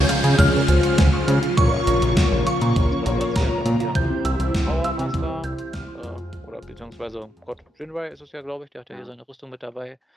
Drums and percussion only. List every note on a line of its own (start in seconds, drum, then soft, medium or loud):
0.09 closed hi-hat medium
0.24 closed hi-hat soft
0.39 kick loud
0.39 closed hi-hat medium
0.68 closed hi-hat medium
0.83 closed hi-hat soft
0.98 kick loud
0.98 snare loud
0.98 closed hi-hat medium
1.28 closed hi-hat medium
1.43 closed hi-hat soft
1.58 kick loud
1.58 closed hi-hat medium
1.87 closed hi-hat medium
2.02 closed hi-hat medium
2.17 kick loud
2.17 snare loud
2.17 closed hi-hat medium
2.47 closed hi-hat medium
2.61 closed hi-hat soft
2.76 kick loud
2.76 closed hi-hat medium
3.06 closed hi-hat medium
3.21 closed hi-hat medium
3.36 kick loud
3.36 snare loud
3.36 closed hi-hat medium
3.66 closed hi-hat medium
3.80 closed hi-hat soft
3.95 kick loud
3.95 closed hi-hat medium
4.25 closed hi-hat medium
4.40 closed hi-hat medium
4.55 kick loud
4.55 snare loud
4.55 closed hi-hat medium
4.84 closed hi-hat medium
4.99 closed hi-hat soft
5.14 kick loud
5.14 closed hi-hat medium
5.44 closed hi-hat medium
5.59 closed hi-hat medium
5.73 kick loud
5.73 snare loud
5.73 closed hi-hat medium
6.03 closed hi-hat medium
6.18 closed hi-hat soft
6.33 kick loud
6.33 closed hi-hat medium
6.63 closed hi-hat medium
6.77 closed hi-hat medium
6.92 kick loud
6.92 snare loud
6.92 closed hi-hat medium
7.22 closed hi-hat medium
7.37 closed hi-hat soft
7.52 kick loud
7.52 closed hi-hat medium
7.81 closed hi-hat medium
7.96 closed hi-hat soft
8.11 kick loud
8.11 snare loud
8.11 closed hi-hat medium
8.41 closed hi-hat medium
8.56 closed hi-hat soft